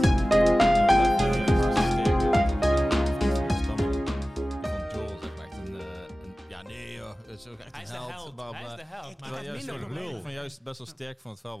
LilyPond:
<<
  \new Staff \with { instrumentName = "Grand piano" } { \time 4/4 \key f \minor \tempo 4 = 104 r8 ees''8 f''8 g''2~ g''8 | f''8 ees''2. r8 | ees''4. r8 bes'4. c''8~ | c''2. r4 | }
  \new Staff \with { instrumentName = "Synth pluck" } { \time 4/4 \key f \minor aes''8 aes'8 aes8 aes''8 aes'8 aes8 aes''8 aes'8 | aes8 aes''8 f'8 aes8 aes''8 f'8 aes8 r8 | g''8 g'8 g8 g''8 g'8 g8 g''8 g'8 | g8 g''8 g'8 g8 g''8 g'8 g8 r8 | }
  \new Staff \with { instrumentName = "Analog polysynth" } { \time 4/4 \key f \minor r8 <c' f' aes'>8 r8 <c' f' aes'>8 r8 <c' f' aes'>8 r8 <c' f' aes'>8 | r8 <des' f' aes'>8 r8 <des' f' aes'>8 r8 <des' f' aes'>8 r8 <des' f' aes'>8 | r8 <bes ees' g'>8 r8 <bes ees' g'>8 r8 <bes ees' g'>8 r8 <bes ees' bes'>8 | r8 <c' e' g'>8 r8 <c' e' g'>8 r8 <c' e' bes'>8 r8 <c' e' g'>8 | }
  \new Staff \with { instrumentName = "Analog synth pad" } { \time 4/4 \key f \minor << { f'1~ | f'1 | bes'1 | r1 | } \\ { <aes c'>1 | <des des' ees'>1 | <ees g'>1 | <c c' e'>1 | } >> }
  \new Staff \with { instrumentName = "Analog synth bass" } { \clef bass \time 4/4 \key f \minor f,,8 f,,8 f,,8 g,,8 f,,8 f,,8 f,,8 f,,8 | des,8 des,8 des,8 c,8 des,8 des,8 des,8 des,8 | ees,8 ees,8 ees,8 des,8 ees,8 ees,8 ees,8 ees,8 | c,8 c,8 c,8 bes,,8 c,8 c,8 c,8 c,8 | }
  \new DrumStaff \with { instrumentName = "Drums" } \drummode { \time 4/4 <hh bd>16 hh16 hh16 hh16 <hc hh sn>16 hh16 hho16 hh16 hh16 hh16 <hh bd>16 hh16 <hc hh sn>16 hh16 <hh bd>16 hh16 | <hh bd>16 hh16 hh16 hh16 <hc hh sn>16 hh16 hho16 hh16 <hh bd>16 hh16 <hh bd>16 hh16 <hc hh sn>16 hh16 hh16 hh16 | <hh bd>16 hh16 hh16 hh16 <hc hh sn>16 hh16 hho16 hh16 hh16 hh16 <hh bd>16 hh16 <hc hh sn>16 hh16 <hh bd>16 hh16 | <hh bd>16 hh16 hh16 hh16 <hc hh sn>16 hh16 hh16 hh16 <hh bd>16 hh16 hh16 hh16 <hc hh sn>16 hh16 hho16 hh16 | }
>>